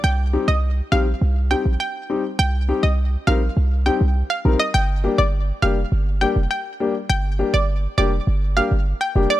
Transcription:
X:1
M:4/4
L:1/16
Q:1/4=102
K:Cm
V:1 name="Synth pluck"
g2 z e z2 f z3 g z g3 z | g2 z e z2 f z3 g z2 f z e | g2 z d z2 f z3 g z g3 z | g2 z d z2 d z3 f z2 g z d |]
V:2 name="Grand piano"
z2 [G,CEG]2 z2 [G,CEG]2 z2 [G,CEG]2 z2 [G,CEG]2 | z2 [G,CEG]2 z2 [G,CEB]2 z2 [G,CEG]2 z2 [G,CEB]2 | z2 [G,B,DG]2 z2 [G,B,DG]2 z2 [G,B,DG]2 z2 [G,B,DG]2 | z2 [G,B,DG]2 z2 [G,B,DG]2 z2 [G,B,DG]2 z2 [G,B,DG]2 |]
V:3 name="808-style bass" clef=bass
C,,3 C,,3 B,,,2 C,,3 B,,, z4 | C,,3 C,,3 B,,,2 C,,3 C,,2 z B,,, z | G,,,3 G,,,3 F,,,2 G,,,3 F,,, z4 | G,,,3 G,,,3 F,,,2 G,,,3 G,,,2 z F,,, z |]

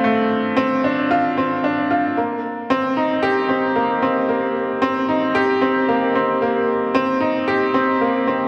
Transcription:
X:1
M:4/4
L:1/8
Q:1/4=113
K:Cdor
V:1 name="Upright piano"
A, z C D F C D F | B, z C E G C B, C | B, z C E G C B, C | B, z C E G C B, C |]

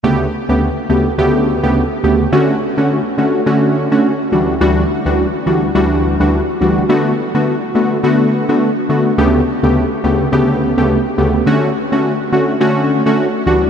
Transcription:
X:1
M:4/4
L:1/16
Q:"Swing 16ths" 1/4=105
K:D
V:1 name="Synth keys"
[D,,C,A,B,G]2 z [D,,C,A,B,G] z2 [D,,C,A,B,G]2 [D,,C,A,B,G]3 [D,,C,A,B,G] z2 [D,,C,A,B,G]2 | [D,A,CF]2 z [D,A,CF] z2 [D,A,CF]2 [D,A,CF]3 [D,A,CF] z2 [D,,E,G,DF]2 | [D,,E,G,DF]2 z [D,,E,G,DF] z2 [D,,E,G,DF]2 [D,,E,G,DF]3 [D,,E,G,DF] z2 [D,,E,G,DF]2 | [D,A,B,F]2 z [D,A,B,F] z2 [D,A,B,F]2 [D,A,B,F]3 [D,A,B,F] z2 [D,A,B,F]2 |
[D,,C,A,B,G]2 z [D,,C,A,B,G] z2 [D,,C,A,B,G]2 [D,,C,A,B,G]3 [D,,C,A,B,G] z2 [D,,C,A,B,G]2 | [D,A,CF]2 z [D,A,CF] z2 [D,A,CF]2 [D,A,CF]3 [D,A,CF] z2 [D,,E,G,DF]2 |]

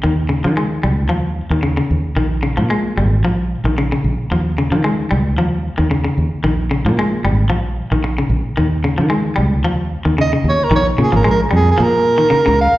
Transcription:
X:1
M:4/4
L:1/16
Q:"Swing 16ths" 1/4=112
K:Bbdor
V:1 name="Soprano saxophone"
z16 | z16 | z16 | z16 |
z12 e2 d B | d2 A B B2 A A B6 f2 |]
V:2 name="Clean electric guitar" clef=bass
E,2 D, F, A,2 G,2 F,2 z E, D, D,2 z | E,2 D, F, A,2 G,2 F,2 z E, D, D,2 z | F,2 D, F, A,2 G,2 F,2 z E, D, D,2 z | E,2 D, F, A,2 G,2 F,2 z E, z D,2 z |
E,2 D, F, A,2 G,2 F,2 z E, D, D,2 z | E,2 D, F, A,2 G,2 F,2 z E, D, D,2 z |]
V:3 name="Fingered electric bass" clef=bass
E,,3 E,3 D,,2 E,,3 E,,3 E,, z | B,,,3 B,,3 A,,,2 B,,,3 B,,,3 B,,, z | E,,3 E,3 D,,2 E,,3 E,,3 E,, z | B,,,3 B,,3 A,,,2 B,,,3 B,,,3 B,,, z |
E,,3 E,3 D,,2 E,,3 E,,3 E,, z | B,,,2 B,, A,,, B,,,2 F,,2 B,,4 z D,,2 z |]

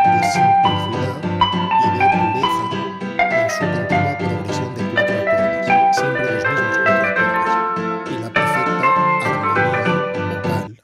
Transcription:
X:1
M:4/4
L:1/16
Q:"Swing" 1/4=202
K:C
V:1 name="Electric slide guitar"
g2 f2 g4 b6 z2 | z2 b4 a4 g2 a4 | b6 z4 f2 e2 _e2 | d4 f4 z8 |
z2 d4 e6 g3 z | [GB]2 [Bd]4 [Ac]6 [ce]2 [Bd]2 | [Ac]2 [FA]2 [FA]8 z4 | [Ad]2 [FA]4 [Ac]6 [DG]2 [FA]2 |
[GB]2 [Bd]2 [Bd]8 z4 |]
V:2 name="Steel-string acoustic guitar"
[G,,D,F,B,DG]2 z2 [G,,D,F,B,DG]2 z2 [G,,D,F,B,DG]2 z2 [G,,D,F,B,DG]2 z2 | [G,,C,F,CDG]2 z2 [G,,C,F,CDG]2 z2 [G,,C,F,CDG]2 z2 [G,,C,F,CDG]2 z2 | [C,G,B,EG]2 z2 [C,G,B,EG]2 z2 [C,G,B,EG]2 z2 [C,G,B,EG]2 z2 | [G,,D,F,B,DG]2 z2 [G,,D,F,B,DG]2 z2 [G,,D,F,B,DG]2 z2 [G,,D,F,B,DG]2 z2 |
[C,G,B,EG]2 z2 [C,G,B,EG]2 z2 [C,G,B,EG]2 z2 [C,G,B,EG]2 z2 | [C,G,B,EG]2 z2 [C,G,B,EG]2 z2 [C,G,B,EG]2 z2 [C,G,B,EG]2 z2 | [F,A,CEA]2 z2 [F,A,CEA]2 z2 [F,A,CEA]2 z2 [F,A,CEA]2 z2 | [D,F,CDA]2 z2 [D,F,CDA]2 z2 [D,F,CDA]2 z2 [D,F,CDA]2 z2 |
[G,,D,F,B,DG]2 z2 [G,,D,F,B,DG]2 z2 [G,,D,F,B,DG]2 z2 [G,,D,F,B,DG]2 z2 |]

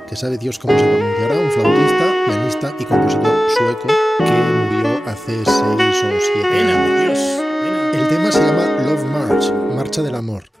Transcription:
X:1
M:4/4
L:1/8
Q:"Swing 16ths" 1/4=94
K:D#phr
V:1 name="Tenor saxophone"
z2 G A G F2 D | z2 =A B A F2 =D | z2 F G F2 C D- | D6 z2 |]
V:2 name="Upright piano"
z2 [D,G,CF] z2 [D,G,CG] z2 | z [D,G,CF] z3 [E,=A,=DF] z2 | z [G,CFB] z3 [G,CFG] z2 | z2 [G,CFA]3 [G,CFA]3 |]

